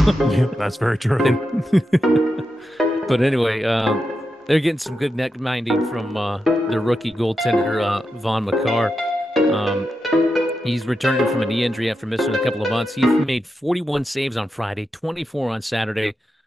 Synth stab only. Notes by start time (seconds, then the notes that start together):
0.20 C#4 F4 G#4 C5
1.19 C#4 F4 G#4 C5
2.03 B3 D#4 F#4 A#4
2.80 E4 G#4 B4 D#5
3.86 C#4 F4 G#4 C5
5.70 B3 D#4 F#4 A#4
6.46 E4 G#4 B4 D#5
7.53 C#4 F4 G#4 C5
8.52 C#4 F4 G#4 C5
9.36 B3 D#4 F#4 A#4
10.13 E4 G#4 B4 D#5
11.19 C#4 F4 G#4 C5
12.19 C#4 F4 G#4 C5
13.02 B3 D#4 F#4 A#4